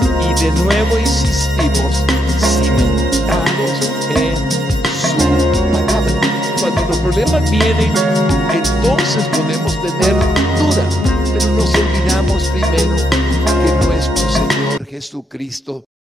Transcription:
Already playing: C#3 A#4 F5 A#5
0.00 C#2 G#3 C4 F4 C5, kick, high conga, shaker
0.05 C5
0.22 shaker
0.37 shaker
0.56 high conga, low conga, shaker
0.71 F4, cross-stick, low woodblock, shaker
0.91 shaker
1.05 C#4, high conga, shaker
1.25 kick, shaker
1.40 shaker
1.59 low woodblock, shaker
1.74 G#4, high conga, low conga, shaker
1.94 shaker
2.09 C4, cross-stick, shaker
2.27 high conga, low conga, shaker
2.42 G#3 C#4 F4 C5, low woodblock, shaker
2.63 shaker
2.74 G#3 C#4 F4, kick, high conga, shaker
2.79 F4 C5
2.97 shaker
3.12 G#1 C#4, shaker
3.31 high conga, low conga, low woodblock, shaker
3.46 cross-stick, shaker
3.67 shaker
3.81 G#4, high conga, shaker
4.01 shaker
4.15 G#1 C4, kick, low woodblock, shaker
4.35 shaker
4.50 high conga, low conga, shaker
4.70 kick, shaker
4.84 F4, cross-stick, shaker
5.03 high conga, low conga, low woodblock, shaker
5.17 D#2 G#3 C#4 F4 C5, shaker
5.39 shaker
5.50 D#3 G#3 F4 F5, kick, high conga, shaker
5.55 F#4 C#5
5.74 shaker
5.88 A#1 F#4, low woodblock, shaker
6.07 high conga, low conga, shaker
6.22 C#4, cross-stick, shaker
6.43 shaker
6.57 high conga, shaker
6.76 kick, low woodblock, shaker
6.91 A#1 F4, shaker
7.12 shaker
7.26 D#2 D#4, high conga, low conga, shaker
7.46 shaker
7.61 cross-stick, low woodblock, shaker
7.80 high conga, low conga, shaker
7.93 G#3 F#4 C#5 F5, shaker
8.15 shaker
8.26 G#3 C#4 F4, kick, high conga, shaker
8.31 F#4 C#5
8.49 low woodblock, shaker
8.64 A#1, shaker
8.84 high conga, low conga, shaker
8.98 F4, cross-stick, shaker
9.19 shaker
9.33 D#4, high conga, low woodblock, shaker
9.53 shaker
9.67 kick, shaker
9.87 shaker
10.00 C#2 G#3 F4 F#4 D#5, high conga, low conga, shaker
10.21 kick, low woodblock, shaker
10.36 F2 C#4, cross-stick, shaker
10.55 high conga, low conga, shaker
10.71 shaker
10.91 shaker
11.02 C#2 C#3 G#3 C4 F4 A#4 C5 A#5, kick, high conga, shaker
11.06 F4 C5
11.25 shaker
11.40 shaker
11.59 high conga, low conga, shaker
11.74 F4, cross-stick, low woodblock, shaker
11.94 shaker
12.09 C#4, high conga, shaker
12.28 kick, shaker
12.44 shaker
12.63 low woodblock, shaker
12.77 G#4, high conga, low conga, shaker
12.97 shaker
13.12 C4, cross-stick, shaker
13.31 high conga, low conga, shaker
13.45 G#3 C#4 F4 C5, low woodblock, shaker
13.67 shaker
13.78 G#3 C#4 F4, kick, high conga, shaker
13.82 F4 C5
14.01 shaker
14.16 G#1 C#4, shaker
14.35 high conga, low conga, low woodblock, shaker
14.50 cross-stick, shaker
14.70 shaker

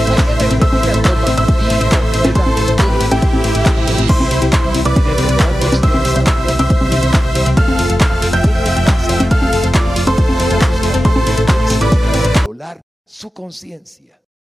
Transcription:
Already playing: C3 E3 A3 E4 C5 E5 E6
0.07 A1 E4, closed hi-hat
0.18 A4, kick, clap, closed hi-hat
0.29 A1 C5
0.40 A1 A3, open hi-hat, ride
0.51 A1 C4, closed hi-hat
0.61 A3 C5 E5 E6, kick, closed hi-hat
0.72 A1 C4, high conga
0.83 A1 E4, open hi-hat, ride
0.94 A1 A4, closed hi-hat
1.05 C5 E5 E6, kick, clap, closed hi-hat
1.16 A1 A3
1.27 A1 C4, open hi-hat, ride
1.37 A1 E4 C5 E5 E6, closed hi-hat
1.48 A4, kick, closed hi-hat
1.59 A1 C5
1.70 A1 A3, open hi-hat, ride
1.81 A1 C4, closed hi-hat
1.92 E4, kick, clap, closed hi-hat
2.03 A1 A4
2.14 A1 C5, open hi-hat, ride
2.24 A1 A3, closed hi-hat, high conga
2.35 A4 C5 C6, kick, closed hi-hat
2.46 A1 E4, high conga
2.57 A1 A4, open hi-hat, ride
2.68 A1 C5, closed hi-hat
2.79 A3 G4 B4 B5, kick, clap, closed hi-hat
2.90 A1 C4
3.01 A1 E4, open hi-hat, ride
3.11 A1 E4 G4 A4 G5, closed hi-hat, high conga
3.22 C5, kick, closed hi-hat, reverse cymbal
3.33 A1 A3, high conga
3.44 A1 C4, open hi-hat, ride
3.55 A1 E4, closed hi-hat
3.66 A4, kick, clap, closed hi-hat
3.77 A1 C5
3.87 A1 A3, open hi-hat, ride
3.98 A1 C4, closed hi-hat
4.09 C3 E3 G3 E4 C5 C6, kick, closed hi-hat, crash
4.20 C2 C4, high conga
4.31 C2 E4, open hi-hat, ride
4.42 C2 G4, closed hi-hat
4.53 E4 C5 C6, kick, clap, closed hi-hat
4.64 C2 G3
4.74 C2 C4, open hi-hat, ride
4.85 C2 E4 B4 D5 D6, closed hi-hat
4.96 G4, kick, closed hi-hat
5.07 C2 C5
5.18 C2 C4, open hi-hat, ride
5.29 C2 C4, closed hi-hat
5.40 E4, kick, clap, closed hi-hat
5.51 C2 G4
5.61 C2 C5, open hi-hat, ride
5.72 C2 G3, closed hi-hat, high conga
5.83 G4 C5 E5 E6, kick, closed hi-hat
5.94 C2 E4, high conga
6.05 C2 G4, open hi-hat, ride
6.16 C2 C5, closed hi-hat
6.27 G3 C5 E5 E6, kick, clap, closed hi-hat
6.38 C2 C4
6.48 C2 E4, open hi-hat, ride
6.59 C2 G4 C5 E5 E6, closed hi-hat, high conga
6.70 C5, kick, closed hi-hat
6.81 C2 G3, high conga
6.92 C2 C4, open hi-hat, ride
7.03 C2 E4, closed hi-hat
7.14 G4, kick, clap, closed hi-hat
7.24 C2 C5
7.35 C2 G3, open hi-hat, ride
7.46 C2 C4, closed hi-hat
7.57 C3 F3 A3 F4 A4 F5 F6, kick, closed hi-hat
7.68 F1 C4, high conga
7.79 F1 F4, open hi-hat, ride
7.90 F1 A4, closed hi-hat
8.01 A4 C5 F5 F6, kick, clap, closed hi-hat
8.11 F1 A3
8.22 F1 C4, open hi-hat, ride
8.33 F1 F4 E5 G5 G6, closed hi-hat
8.44 A4, kick, closed hi-hat
8.55 F1 C5
8.66 F1 C4, open hi-hat, ride
8.77 F1 C4, closed hi-hat
8.87 F4, kick, clap, closed hi-hat
8.98 F1 A4
9.09 F1 C5, open hi-hat, ride
9.20 F1 A3, closed hi-hat, high conga
9.31 A4 F5 F6, kick, closed hi-hat
9.42 F1 F4, high conga
9.53 F1 A4, open hi-hat, ride
9.64 F1 C5, closed hi-hat
9.74 A3 F4 D5 D6, kick, clap, closed hi-hat
9.85 F1 C4
9.96 F1 F4, open hi-hat, ride
10.07 F1 A4 C5 C6, closed hi-hat, high conga
10.18 C5, kick, closed hi-hat
10.29 F1 A3, high conga
10.40 F1 C4, open hi-hat, ride
10.50 F1 F4, closed hi-hat
10.61 A4, kick, clap, closed hi-hat
10.72 F1 C5
10.83 F1 A3, open hi-hat, ride
10.94 F1 C4, closed hi-hat
11.05 E3 A3 E4 A4 C5 C6, kick, closed hi-hat
11.16 A1 C4, high conga
11.27 A1 E4, open hi-hat, ride
11.37 A1 A4, closed hi-hat
11.48 A4 C5 C6, kick, clap, closed hi-hat
11.59 A1 A3
11.70 A1 C4, open hi-hat, ride
11.81 A1 E4 B4 D5 D6, closed hi-hat
11.92 A4, kick, closed hi-hat
12.03 A1 C5
12.14 A1 C4, open hi-hat, ride
12.24 A1 C4, closed hi-hat
12.35 E4, kick, clap, closed hi-hat

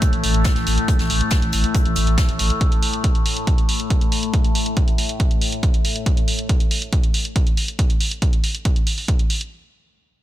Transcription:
Already playing: A2 A3
0.02 kick, closed hi-hat
0.13 A1, closed hi-hat
0.24 A1, closed hi-hat, open hi-hat
0.34 A1, closed hi-hat
0.44 kick, snare, closed hi-hat
0.55 A1, snare, closed hi-hat
0.67 A1, closed hi-hat, open hi-hat
0.78 closed hi-hat
0.88 kick, closed hi-hat
0.99 A1, snare, closed hi-hat
1.10 A1, closed hi-hat, open hi-hat
1.21 closed hi-hat
1.30 kick, snare, closed hi-hat
1.42 A1, closed hi-hat
1.52 A1, closed hi-hat, open hi-hat
1.64 closed hi-hat
1.75 kick, closed hi-hat
1.86 A1, closed hi-hat
1.95 A1, closed hi-hat, open hi-hat
2.07 A1, closed hi-hat
2.18 kick, snare, closed hi-hat
2.29 A1, closed hi-hat
2.39 A1, closed hi-hat, open hi-hat
2.50 closed hi-hat
2.61 kick, closed hi-hat
2.72 closed hi-hat
2.83 open hi-hat
2.93 closed hi-hat
3.04 kick, closed hi-hat
3.15 closed hi-hat
3.26 open hi-hat
3.37 closed hi-hat
3.47 kick, closed hi-hat
3.58 closed hi-hat
3.69 open hi-hat
3.80 closed hi-hat
3.90 kick, closed hi-hat
4.01 closed hi-hat
4.12 open hi-hat
4.23 closed hi-hat
4.34 kick, closed hi-hat
4.44 closed hi-hat
4.55 open hi-hat
4.66 closed hi-hat
4.77 kick, closed hi-hat
4.88 closed hi-hat
4.98 open hi-hat
5.09 closed hi-hat
5.20 kick, closed hi-hat
5.31 closed hi-hat
5.41 open hi-hat
5.52 closed hi-hat
5.63 kick, closed hi-hat
5.74 closed hi-hat
5.85 open hi-hat
5.96 closed hi-hat
6.06 kick, closed hi-hat
6.17 closed hi-hat
6.28 open hi-hat
6.39 closed hi-hat
6.49 kick, closed hi-hat
6.60 closed hi-hat
6.71 open hi-hat
6.82 closed hi-hat
6.93 kick, closed hi-hat
7.04 closed hi-hat
7.14 open hi-hat
7.25 closed hi-hat
7.36 kick, closed hi-hat
7.47 closed hi-hat
7.57 open hi-hat
7.68 closed hi-hat
7.79 kick, closed hi-hat
7.90 closed hi-hat
8.00 open hi-hat
8.11 closed hi-hat
8.22 kick, closed hi-hat
8.33 closed hi-hat
8.44 open hi-hat
8.55 closed hi-hat
8.65 kick, closed hi-hat
8.76 closed hi-hat
8.87 open hi-hat
8.98 open hi-hat
9.08 kick, closed hi-hat
9.19 closed hi-hat
9.30 open hi-hat
9.41 closed hi-hat

